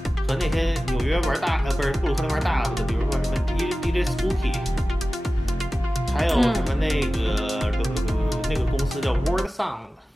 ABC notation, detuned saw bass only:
X:1
M:4/4
L:1/16
Q:1/4=127
K:Cphr
V:1 name="Detuned saw bass" clef=bass
E,,, z2 F,,,3 z E,,,3 F,,, z2 F,,,3 | F,,, z2 C,,3 z F,,,3 F,,,3 F,,, z2 | E,,, z2 F,,,3 z E,,,3 F,,, z2 F,,,3 | F,,, z2 C,,3 z F,,,3 F,,,3 F,,, z2 |
E,,, z2 F,,,3 z E,,,3 F,,, z2 F,,,3 |]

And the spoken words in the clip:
和那些纽约玩大呃不是布鲁克林玩 dub 的，比如说什么 D DJ Spooky，还有什么那个、那个公司叫 Word Sound，